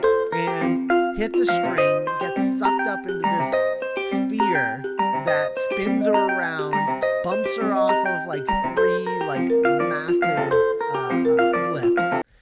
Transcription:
<<
  \new Staff \with { instrumentName = "Clean electric guitar" } { \time 3/4 \key bes \major \tempo 4 = 103 c''16 r16 bes'16 g'16 r8 f''16 r8. f''16 r16 | ees''16 r16 c''16 g'16 r8 bes''16 g''16 r8 bes''16 r16 | ees''16 r16 c''16 g'16 r8 bes''16 g''16 r8 bes''16 r16 | ees''16 r16 c''16 g'16 r8 bes''16 g''16 r8 bes''16 r16 |
ees''16 r16 c''16 g'16 r8 bes''16 g''16 r8 bes''16 r16 | c''16 r16 bes'16 g'16 r8 f''16 d''16 r8 f''16 a'16 | c''16 r16 bes'16 g'16 r8 f''16 d''16 r8 f''16 a'16 | }
  \new Staff \with { instrumentName = "Marimba" } { \time 3/4 \key bes \major a'16 r8. c'16 r16 f'16 r8 f'16 r8 | c''16 r8. c'16 r16 g'16 r8 g'16 r8 | c''16 r8. c'16 r16 g'16 r8 g'16 r8 | c''16 r8. c'16 ees''16 g'16 r8 g'16 r8 |
c''16 r8. c'16 ees''16 g'16 r8 g'16 r8 | a'16 r8. c'16 bes'16 f'16 r8 f'16 r8 | a'16 r8. c'16 bes'16 f'16 r8 f'16 r8 | }
  \new Staff \with { instrumentName = "Cello" } { \clef bass \time 3/4 \key bes \major r4 f16 r4 r16 f16 c16 | r4 g16 r4 r16 g16 c16 | r4 g16 r4 r16 g16 c16 | r4 g16 r4 r16 g16 c16 |
r4 g16 r4 r16 g16 c16 | r4 f16 r8 f16 r8 f16 c16 | r4 f16 r8 f16 r8 f16 c16 | }
>>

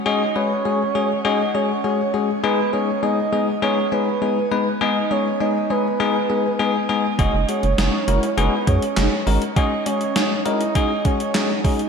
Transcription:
<<
  \new Staff \with { instrumentName = "Soft synth lead" } { \time 4/4 \key fis \mixolydian \tempo 4 = 101 dis''8 cis''4. dis''8 cis''4 r8 | b'8 cis''8 dis''8 dis''8 cis''8 b'4 r8 | dis''8 cis''8 dis''8 b'2 r8 | dis''8 cis''4. b'8 cis''4 r8 |
dis''8 cis''4 dis''4 cis''4 r8 | }
  \new Staff \with { instrumentName = "Synth pluck" } { \time 4/4 \key fis \mixolydian r1 | r1 | r1 | cis'8 cis'8 dis'8 e'8 dis'8 cis'8 dis'8 dis'8 |
cis'8 cis'8 dis'8 e'8 dis'8 cis'8 dis'8 dis'8 | }
  \new Staff \with { instrumentName = "Tine electric piano" } { \time 4/4 \key fis \mixolydian <gis cis' fis' gis'>16 r16 <gis cis' fis' b'>16 r16 <gis cis' fis' gis'>16 r16 <gis cis' fis' gis'>16 r16 <gis cis' fis' gis'>16 r16 <gis cis' fis' gis'>16 r16 <gis cis' fis' gis'>16 r16 <gis cis' fis' gis'>16 r16 | <gis b dis' gis'>16 r16 <gis b dis' gis'>16 r16 <gis b dis' gis'>16 r16 <gis b dis' gis'>16 r16 <gis b dis' gis'>16 r16 <gis b dis' gis'>16 r16 <gis b dis' gis'>16 r16 <gis b dis' b'>16 r16 | <gis b dis' gis'>16 r16 <gis b dis' gis'>16 r16 <gis b dis' gis'>16 r16 <gis b dis' gis'>16 r16 <gis b dis' gis'>16 r16 <gis b dis' gis'>16 r16 <gis b dis' gis'>16 r16 <gis b dis' gis'>16 r16 | <gis cis' fis' gis'>16 r16 <gis cis' fis' gis'>16 r16 <gis cis' fis' gis'>16 r16 <gis cis' fis' ais'>16 r16 <gis cis' fis' gis'>16 r16 <gis cis' fis' gis'>16 r16 <gis cis' fis' gis'>16 r16 <gis cis' fis' ais'>16 r16 |
<gis cis' fis' gis'>16 r16 <gis cis' fis' gis'>16 r16 <gis cis' fis' gis'>16 r16 <gis cis' fis' ais'>16 r16 <gis cis' fis' gis'>16 r16 <gis cis' fis' gis'>16 r16 <gis cis' fis' gis'>16 r16 <gis cis' fis' gis'>16 r16 | }
  \new Staff \with { instrumentName = "Analog synth bass" } { \clef bass \time 4/4 \key fis \mixolydian r1 | r1 | r1 | fis,,16 fis,,16 r16 fis,,16 fis,,16 r16 fis,,16 r16 fis,,16 r16 fis,16 r16 fis,,16 r16 gis,,16 r16 |
r1 | }
  \new DrumStaff \with { instrumentName = "Drums" } \drummode { \time 4/4 r4 r4 r4 r4 | r4 r4 r4 r4 | r4 r4 r4 r4 | <hh bd>8 hh16 hh16 <hh sn>8 hh16 hh16 hh8 <hh bd>16 hh16 <hc hh sn>8 hho16 hh16 |
<hh bd>8 hh16 hh16 <hh sn>8 hh16 hh16 <hh bd>8 <hh bd>16 hh16 <hc hh sn>8 <hho bd>16 hh16 | }
>>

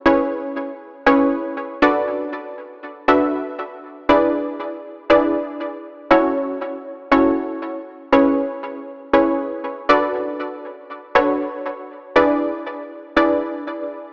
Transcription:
\new Staff \with { instrumentName = "Synth stab" } { \time 4/4 \key b \dorian \tempo 4 = 119 <cis' e' gis' b' cis''>4. r8 <cis' e' gis' b' cis''>4. <d' fis' a' b' d''>8~ | <d' fis' a' b' d''>4 r4 <d' fis' a' b' e''>4. r8 | <d' e' gis' b' d''>4. r8 <d' e' gis' b' d''>4. r8 | <cis' e' fis' a' cis''>4. r8 <cis' e' fis' a' cis''>4. r8 |
<cis' e' gis' b' cis''>4. r8 <cis' e' gis' b' cis''>4. <d' fis' a' b' d''>8~ | <d' fis' a' b' d''>4 r4 <d' fis' a' b' cis''>4. r8 | <d' e' gis' b' d''>4. r8 <d' e' gis' b' d''>4. r8 | }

